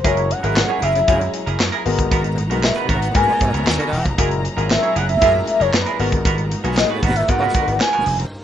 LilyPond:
<<
  \new Staff \with { instrumentName = "Soft synth lead" } { \time 4/4 \key gis \minor \tempo 4 = 116 cis''8 fis''4 e''4 r4. | r4 e''8 fis''8 gis''4. r8 | r4 e''8 fis''16 e''8. e''16 cis''16 b'8. r16 | r4 dis''8 fis''16 e''16 fis''4 gis''8. r16 | }
  \new Staff \with { instrumentName = "Clean electric guitar" } { \time 4/4 \key gis \minor <e' gis' ais'>16 r8 <e' gis' ais'>16 r16 <e' gis' cis''>16 <e' gis' ais'>16 r16 <e' gis' ais'>16 r8 <e' gis' ais'>16 r16 <e' gis' ais'>16 r8 | <b fis' ais'>16 r8 <b fis' ais'>16 r16 <b fis' b'>16 <b fis' ais'>16 r16 <b fis' ais'>16 r8 <b fis' ais'>16 r16 <b fis' ais'>16 r8 | <e' gis' ais'>16 r8 <e' gis' ais'>16 r16 <e' gis' cis''>16 <e' gis' ais'>16 r16 <e' gis' ais'>16 r8 <e' gis' ais'>16 r16 <e' gis' ais'>16 <b fis' ais'>16 r16 | <b fis' ais'>16 r8 <b fis' ais'>16 r16 <b fis' b'>16 <b fis' ais'>16 r8 <b fis' ais'>16 <b fis' ais'>16 r8 <b fis' ais'>16 r8 | }
  \new Staff \with { instrumentName = "Grand piano" } { \time 4/4 \key gis \minor <gis e' fis' ais'>8 r16 <gis e' fis' ais'>8. r8 <gis e' fis' cis''>4 r8 <gis b fis' ais'>8~ | <gis b fis' ais'>8 r16 <gis b fis' ais'>8. r8 <gis ais b fis' ais'>4 r4 | <gis e' fis' ais'>8 r16 <gis e' fis' ais'>8. r8 <gis e' fis' ais'>4 r8 <gis b fis' ais'>8~ | <gis b fis' ais'>8 r16 <gis b fis' gis'>8. r8 <gis b fis' ais'>4 r4 | }
  \new Staff \with { instrumentName = "String section" } { \time 4/4 \key gis \minor <fis cis' e' gis' ais''>2.~ <fis cis' e' gis' ais''>8 <gis b dis' fis'>8~ | <gis b dis' fis'>1 | <fis cis' e' gis'>2.~ <fis cis' e' gis'>8 <gis b dis' fis'>8~ | <gis b dis' fis'>1 | }
  \new Staff \with { instrumentName = "Slap bass" } { \clef bass \time 4/4 \key gis \minor fis,,8. gis,,8 r16 fis,,8 fis,8 r16 fis,,16 fis,16 r16 gis,,16 g,,16 | gis,,8. b,,8 r16 gis,,8 gis,16 r16 gis,16 cis,16 dis,16 r16 e,,16 eis,,16 | fis,,8. gis,,8 r16 fis,,8 fis,8 r16 fis,,16 fis,16 r16 gis,,16 g,,16 | gis,,8. b,,8 r16 gis,,8 gis,8 r16 gis,,16 r8 eis,,8 | }
  \new DrumStaff \with { instrumentName = "Drums" } \drummode { \time 4/4 <hh bd>16 hh16 hh16 hh16 <hc sn>8 hh16 hh16 <hh bd>16 hh16 hh16 hh16 <hc sn>16 hh16 hho16 <hh bd>16 | <hh bd>16 hh16 hh16 hh16 <hc sn>8 <hh bd>16 hh16 <hh bd>8 <hh bd>16 hh16 <hc sn>16 hh16 hho16 <hh bd>16 | <hh bd>16 hh16 hh16 hh16 <hc sn>16 hh16 hh16 hh16 <hh bd>8 hh16 hh16 <hc sn>16 hh16 hho16 <hh bd>16 | <hh bd>16 hh16 hh16 hh16 <hc sn>8 <hh bd>16 hh16 <hh bd>8 <hh bd>16 hh16 <hc sn>16 hh16 hho16 hh16 | }
>>